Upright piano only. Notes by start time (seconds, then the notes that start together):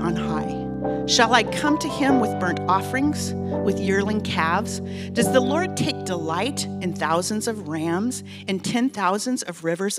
Already playing: D3 D4 A4 C5 G5
0.82 D4 A4 C5 G5
1.25 B4 G5
1.46 C5 A5
1.67 D5 B5
1.89 E5 C6
2.09 G3 D4 G4 B4 F#5
3.51 D4 G4 B4 A5
5.17 G2 D4 G4
5.22 B4 F#5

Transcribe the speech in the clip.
on high? Shall I come to him with burnt offerings, with yearling calves? Does the Lord take delight in thousands of rams and ten thousands of rivers